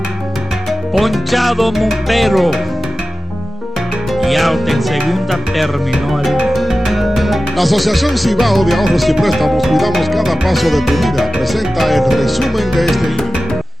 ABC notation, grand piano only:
X:1
M:4/4
L:1/8
Q:1/4=194
K:Fm
V:1 name="Grand piano"
[F,F] [Dd]2 [_G_g]2 [B,B]2 [Cc] | [F,F]2 [A,A]2 [F,F] [A,A]2 [F,F]- | [F,F] [Cc]2 [Ff]2 [A,A]2 [B,B] | [K:Bbm] [F,Ff] [A,AB]2 [F,Ff]2 [A,AB] [A,AB] [G,Gg]- |
[G,Gg] [B,B=d]2 [B,Bd]2 [B,Bd]2 [^F,^F^f] | [G,Gg] [B,Bd]2 [G,Gg]2 [B,Bd] [B,Bd] [=G,=G=g]- | [=G,=G=g] [B,Bd]2 [B,Bd]2 [B,Bd]2 [A,Aa] | [A,Aa] [Cce]2 [A,Aa]2 [Cce] [Cce] [A,Aa]- |
[A,Aa] [_C_ce]2 [Cc=d]2 [=B,=Bd]2 [^F,^F^f] | [G,Gg] [B,Bd]2 [G,Gg]2 [B,Bd] [B,Bd] [E,Ee]- | [E,Ee] [^F,^F=A]2 [=G,=GB]2 [G,GB]2 [E,Ee] |]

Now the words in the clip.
Ponchado Montero y out en segunda terminó el inning. La Asociación Cibao de Ahorros y Préstamos, cuidamos cada paso de tu vida, presenta el resumen de este inning.